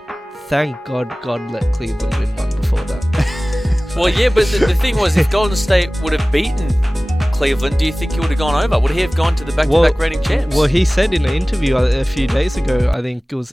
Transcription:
Already playing: ambient pad F#4 C#5 G#5 A#5, kora D#5
0.09 kora G#4, clap
0.34 kora A#4
0.60 kora G#4
0.73 clap
0.85 kora G#4
1.11 kora D#4, clap
1.24 kora F#4
1.36 kora G#4
1.50 kora G#4
1.61 analog synth bass G#1, ambient pad G#3 D#4 G#4 B4, tine electric piano B3 D#4 F#4 G#4 B4, kora G#4, marimba B4, kick, shaker
1.75 closed hi-hat
1.87 kora G#4, shaker
2.00 analog synth bass G#1, tine electric piano B3 D#4 F#4 G#4 B4, marimba C#5, closed hi-hat, shaker
2.12 kora G#4, kick, clap, shaker
2.25 shaker
2.37 analog synth bass G#1, tine electric piano B3 D#4 F#4 G#4 B4, marimba D#5, kora D#5, shaker
2.51 closed hi-hat, shaker
2.63 kora G#4, kick, shaker
2.76 analog synth bass G#1, clap, shaker
2.88 tine electric piano B3 D#4 F#4 G#4 B4, kora B4, shaker
3.01 analog synth bass D#2, closed hi-hat, shaker
3.14 kora G#4, marimba B4, kick, clap, shaker
3.27 analog synth bass G#1, tine electric piano B3 D#4 F#4 G#4 B4, closed hi-hat, shaker
3.39 kora G#4, shaker
3.53 marimba B4, closed hi-hat, shaker
3.65 analog synth bass G#1, tine electric piano B3 D#4 F#4 G#4 B4, kora G#4, kick, shaker
3.78 closed hi-hat
3.90 kora D#5, shaker
4.03 analog synth bass G#1, tine electric piano B3 D#4 F#4 G#4 B4, closed hi-hat, shaker
4.16 kora G#4, kick, clap, shaker
4.29 shaker
4.41 analog synth bass G#1, tine electric piano B3 D#4 F#4 G#4 B4, kora B4, shaker
4.54 closed hi-hat, shaker
4.67 kora G#4, kick, shaker
4.80 analog synth bass G#1, clap, shaker
4.92 tine electric piano B3 D#4 F#4 G#4 B4, kora G#4, shaker
5.05 analog synth bass D#2, closed hi-hat, shaker
5.17 kora G#4, kick, clap, shaker
5.31 analog synth bass G#1, tine electric piano B3 D#4 F#4 G#4 B4, closed hi-hat, shaker
5.43 kora D#5, shaker
5.56 closed hi-hat, shaker
5.68 analog synth bass G#1, tine electric piano B3 D#4 F#4 G#4 B4, kora G#4, marimba C#5, kick, shaker
5.82 closed hi-hat
5.94 kora B4, shaker
6.07 analog synth bass G#1, tine electric piano B3 D#4 F#4 G#4 B4, marimba D#5, closed hi-hat, shaker
6.19 kora G#4, kick, clap, shaker
6.32 shaker
6.44 analog synth bass G#1, tine electric piano B3 D#4 F#4 G#4 B4, kora G#4, marimba F#5, shaker
6.58 closed hi-hat, shaker
6.69 kora G#4, kick, shaker
6.83 analog synth bass G#1, clap, shaker
6.95 tine electric piano B3 D#4 F#4 G#4 B4, kora D#5, shaker
7.09 analog synth bass D#2, marimba F#5, closed hi-hat, shaker
7.21 kora G#4, marimba D#5, kick, clap, shaker
7.33 analog synth bass G#1, tine electric piano B3 D#4 F#4 G#4 B4, closed hi-hat, shaker
7.46 kora B4, shaker
7.60 closed hi-hat, shaker
7.71 analog synth bass G#1, tine electric piano B3 D#4 F#4 G#4 B4, kora G#4, marimba C#5, kick, shaker
7.85 closed hi-hat
7.97 kora G#4, shaker
8.10 analog synth bass G#1, tine electric piano B3 D#4 F#4 G#4 B4, closed hi-hat, shaker
8.22 kora G#4, marimba B4, kick, clap, shaker
8.36 shaker
8.47 analog synth bass G#1, tine electric piano B3 D#4 F#4 G#4 B4, kora D#5, shaker
8.61 closed hi-hat, shaker
8.73 kora G#4, kick, shaker
8.86 analog synth bass G#1, clap, shaker
8.98 tine electric piano B3 D#4 F#4 G#4 B4, kora B4, shaker
9.11 analog synth bass D#2, kora F#5, closed hi-hat, shaker
9.23 kora G#4, kick, clap, shaker
9.37 analog synth bass G#1, tine electric piano B3 D#4 F#4 G#4 B4, kora B4, closed hi-hat, shaker
9.49 kora D#5, shaker
9.63 closed hi-hat, shaker
9.75 analog synth bass F#1, tine electric piano A#3 C#4 F#4 A#4 C#5, ambient pad C#4 F#4 A#4, kora G#4, marimba A#4, kick, shaker
9.88 closed hi-hat
10.00 kora D#5, shaker
10.14 analog synth bass F#1, tine electric piano A#3 C#4 F#4 A#4 C#5, marimba C#5, closed hi-hat, shaker
10.26 kora G#4, kick, clap, shaker
10.39 shaker
10.51 analog synth bass F#1, tine electric piano A#3 C#4 F#4 A#4 C#5, kora D#5, marimba D#5, shaker
10.65 closed hi-hat, shaker
10.76 kora G#4, kick, shaker
10.89 analog synth bass F#1, clap, shaker
11.02 tine electric piano A#3 C#4 F#4 A#4 C#5, kora G#4, shaker
11.15 analog synth bass C#2, closed hi-hat, shaker
11.27 kora G#4, marimba A#4, kick, clap, shaker
11.41 analog synth bass F#1, tine electric piano A#3 C#4 F#4 A#4 C#5, closed hi-hat, shaker
11.53 kora D#5, shaker
11.66 marimba A#4, closed hi-hat, shaker
11.78 analog synth bass F#1, tine electric piano A#3 C#4 F#4 A#4 C#5, kora G#4, kick, shaker
11.92 closed hi-hat
12.03 kora D#5, shaker
12.17 analog synth bass F#1, tine electric piano A#3 C#4 F#4 A#4 C#5, closed hi-hat, shaker
12.29 kora G#4, kick, clap, shaker
12.43 shaker
12.55 analog synth bass F#1, tine electric piano A#3 C#4 F#4 A#4 C#5, kora G#4, shaker
12.68 closed hi-hat, shaker
12.80 kora G#4, kick, shaker

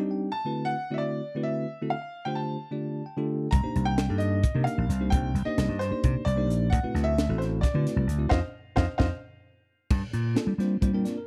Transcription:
0.00 tine electric piano G3 C4 D4 D#4 G4
0.11 tine electric piano G5
0.32 grand piano A5
0.45 tine electric piano D3 A3 C4 E4 F#4 B4
0.65 grand piano F#5
0.90 tine electric piano D3 A3 C4 E4 F#4 D5, grand piano E5
0.98 grand piano D5
1.35 tine electric piano D3 A3 C4 E4 F#4 B4
1.43 grand piano E5
1.82 tine electric piano D3 A3 C4 E4 F#4 A4
1.90 grand piano F5
2.25 tine electric piano D3 A3 D4 F4 G4 C5, grand piano G5
2.35 grand piano A5
2.71 tine electric piano D3 A3 D4 F4 G4 D5
3.06 tine electric piano G5
3.17 tine electric piano D3 A3 D4 F4 G4 A4
3.51 slap bass C2, grand piano A#5, kick, closed hi-hat
3.63 tine electric piano A#3 D4 D#4 G4 C5, muted slap bass stroke
3.76 slap bass C2, closed hi-hat
3.85 grand piano G5
3.98 snare, closed hi-hat
4.08 slap bass G2, tine electric piano A#3 D4 D#4 G4 A4
4.18 grand piano D#5, closed hi-hat
4.43 muted slap bass stroke, kick, closed hi-hat
4.54 slap bass C3, tine electric piano A#3 D4 D#4 G4 A#4
4.64 grand piano F5, closed hi-hat
4.78 slap bass A#1
4.89 slap bass C2, closed hi-hat
5.00 tine electric piano A#3 D4 D#4 G4 C5
5.10 slap bass C2, grand piano G5, kick, closed hi-hat
5.34 slap bass C2, closed hi-hat
5.45 tine electric piano A#3 D4 D#4 G4 C5, grand piano D#5, muted slap bass stroke
5.58 slap bass C2, snare, closed hi-hat
5.69 slap bass G2
5.79 grand piano C5, snare, closed hi-hat
5.91 tine electric piano A#3 D4 D#4 G4 D5, muted slap bass stroke
6.04 slap bass C3, kick, closed hi-hat
6.15 muted slap bass stroke
6.25 slap bass C2, grand piano D5, closed hi-hat
6.36 tine electric piano A#3 D4 D#4 G4 C5
6.48 slap bass A#1, closed hi-hat
6.70 slap bass D2, grand piano F#5, kick, closed hi-hat
6.83 tine electric piano A3 C4 E4 F#4 B4, muted slap bass stroke
6.94 slap bass D2, snare, closed hi-hat
7.04 grand piano E5
7.18 snare, closed hi-hat
7.29 slap bass A1, tine electric piano A3 C4 E4 F#4 A4
7.38 grand piano C5, snare, closed hi-hat
7.61 grand piano D5, muted slap bass stroke, kick, snare, closed hi-hat
7.74 slap bass D3, tine electric piano A3 C4 E4 F#4 B4
7.87 snare, closed hi-hat
7.96 slap bass C2
8.07 slap bass D2, closed hi-hat
8.19 tine electric piano A3 C4 E4 F#4 D5
8.29 slap bass F2, tine electric piano C4 D#4 F4, grand piano C5 D#5 F5, kick, snare
8.76 slap bass F2, tine electric piano C4 D#4 F4, grand piano C5 D#5 F5, kick, snare
8.98 slap bass F2, tine electric piano C4 D#4 F4, grand piano C5 D#5 F5, kick, snare
9.91 slap bass G2, kick, crash
10.13 slap bass A#2, closed hi-hat
10.35 tine electric piano A#3 C4 D4 F4 A4, snare, closed hi-hat
10.47 slap bass G3
10.58 slap bass G3, tine electric piano A#3 C4 D4 F4 C5, snare, closed hi-hat
10.81 slap bass G3, tine electric piano A#3 C4 D4 F4 C5, kick, closed hi-hat
10.94 tine electric piano A#3 C4 D4 F4 A#4 G5
11.05 tine electric piano D5, snare, closed hi-hat
11.17 tine electric piano A#4

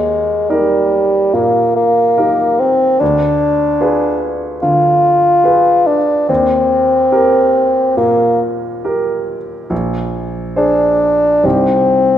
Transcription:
Already playing: grand piano D#2, bassoon G#3
0.50 bassoon G3, grand piano D#4 G4 A#4
1.34 grand piano A#2, bassoon A#3
1.76 bassoon A#3
2.17 grand piano D#4 G4 A#4
2.60 bassoon C4
3.00 grand piano D2, bassoon D4
3.81 grand piano F4 G#4 B4
4.63 grand piano D3, bassoon F4
5.44 grand piano F4 G#4 B4
5.87 bassoon D4
6.29 grand piano D#2, bassoon C4
7.12 grand piano G4 A#4
7.97 grand piano A#2, bassoon A#3
8.84 grand piano G4 A#4
9.70 grand piano A#1
10.56 bassoon D4, grand piano G#4 C5
11.43 grand piano C2 D#4 G4 C5, bassoon C4

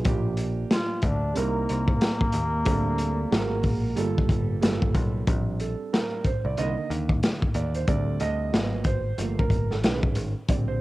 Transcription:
0.03 picked electric bass A#1, grand piano F3 A#3 D4 G4, kick, closed hi-hat
0.37 closed hi-hat
0.71 trombone F4, snare, closed hi-hat
1.02 picked electric bass D2, trombone D4, kick, closed hi-hat
1.34 picked electric bass C2, grand piano G3 C4 D#4 A#4, closed hi-hat
1.39 trombone A#3
1.69 picked electric bass C2, closed hi-hat
1.88 kick
2.01 snare, closed hi-hat
2.21 kick
2.32 picked electric bass D#2, closed hi-hat
2.65 picked electric bass D2, grand piano G3 C4 D4 A4, kick, closed hi-hat
2.98 closed hi-hat
3.31 picked electric bass G#1, grand piano G#3 A#3 F#4 G#4, snare, closed hi-hat
3.39 grand piano A#4
3.63 picked electric bass A#1, kick, open hi-hat
3.96 picked electric bass G1, grand piano G3 A#3 F4 A4, closed hi-hat
4.18 kick
4.29 picked electric bass G1, kick, closed hi-hat
4.61 picked electric bass G1, grand piano G3 A#3 F4 A4, snare, closed hi-hat
4.82 kick
4.94 picked electric bass B1, kick, closed hi-hat
5.27 picked electric bass A#1, grand piano G3 C4 D4, kick, closed hi-hat
5.60 grand piano A4, closed hi-hat
5.93 grand piano A#4, snare, closed hi-hat
6.24 grand piano C5, kick, closed hi-hat
6.45 picked electric bass C2, grand piano D5
6.57 picked electric bass C2, grand piano D3 D#3 A#3 D#5, closed hi-hat
6.77 muted picked electric bass stroke
6.90 picked electric bass D#2, closed hi-hat
7.09 kick
7.23 snare, closed hi-hat
7.42 kick
7.54 picked electric bass D#2, grand piano D5, closed hi-hat
7.75 grand piano C5, closed hi-hat
7.87 picked electric bass D2, grand piano G3 A3 C4 D5, kick, closed hi-hat
8.20 picked electric bass D2, grand piano D#5, closed hi-hat
8.52 picked electric bass G#1, grand piano F#3 A#3 B3, snare, closed hi-hat
8.84 grand piano C5, kick, closed hi-hat
9.18 picked electric bass G1, grand piano F3 A3 A#3, closed hi-hat
9.39 grand piano A#4, kick
9.50 kick, closed hi-hat
9.71 grand piano A4, snare
9.83 picked electric bass B1, grand piano D#3 G#3 C#4 B4, snare, closed hi-hat
10.03 kick
10.15 picked electric bass G#1, closed hi-hat
10.48 picked electric bass A#1, grand piano D3 G3 C4 D5, kick, closed hi-hat
10.68 grand piano C5

